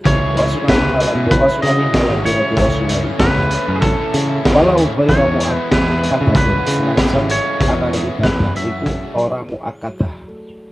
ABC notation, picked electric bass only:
X:1
M:4/4
L:1/16
Q:1/4=95
K:C#m
V:1 name="Picked electric bass" clef=bass
C,,4 C,,3 B,,2 z C,2 z G,,,2 z | C,,4 C,,3 F,,2 z C,2 z D,,2 z | E,,4 E,,3 C, C,,2 C,2 z G,,,2 z | E,,4 E,,2 F,,4 F,2 z C,,2 z |]